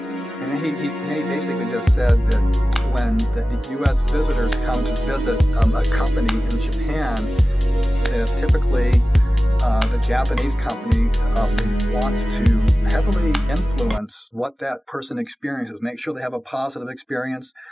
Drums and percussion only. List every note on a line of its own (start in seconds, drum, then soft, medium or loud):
1.87 kick loud
1.87 closed hi-hat medium
2.09 kick loud
2.09 closed hi-hat medium
2.31 closed hi-hat medium
2.54 closed hi-hat medium
2.75 finger snap loud
2.75 closed hi-hat medium
2.97 closed hi-hat medium
3.19 closed hi-hat medium
3.64 closed hi-hat medium
3.86 kick loud
3.86 closed hi-hat medium
4.08 closed hi-hat medium
4.30 open hi-hat medium
4.52 finger snap loud
4.52 closed hi-hat medium
4.74 closed hi-hat medium
4.96 closed hi-hat medium
5.40 kick loud
5.40 closed hi-hat medium
5.62 kick loud
5.62 closed hi-hat medium
5.84 closed hi-hat medium
6.07 closed hi-hat medium
6.28 finger snap loud
6.28 closed hi-hat medium
6.50 closed hi-hat medium
6.72 closed hi-hat medium
7.17 closed hi-hat medium
7.39 kick loud
7.39 closed hi-hat medium
7.61 closed hi-hat medium
7.83 closed hi-hat medium
8.05 finger snap loud
8.05 closed hi-hat medium
8.27 closed hi-hat medium
8.49 kick medium
8.49 closed hi-hat medium
8.93 kick loud
8.93 closed hi-hat medium
9.15 kick loud
9.15 closed hi-hat medium
9.37 closed hi-hat medium
9.59 closed hi-hat medium
9.81 finger snap loud
9.81 closed hi-hat medium
10.03 closed hi-hat medium
10.25 closed hi-hat medium
10.38 cross-stick loud
10.70 closed hi-hat medium
10.92 kick loud
10.92 closed hi-hat medium
11.14 closed hi-hat medium
11.36 open hi-hat medium
11.58 finger snap loud
11.58 closed hi-hat medium
11.80 closed hi-hat medium
12.02 closed hi-hat medium
12.46 kick loud
12.46 closed hi-hat medium
12.68 kick loud
12.68 closed hi-hat medium
12.90 closed hi-hat medium
13.12 closed hi-hat medium
13.34 finger snap loud
13.34 closed hi-hat medium
13.56 closed hi-hat medium
13.78 closed hi-hat medium
13.91 cross-stick medium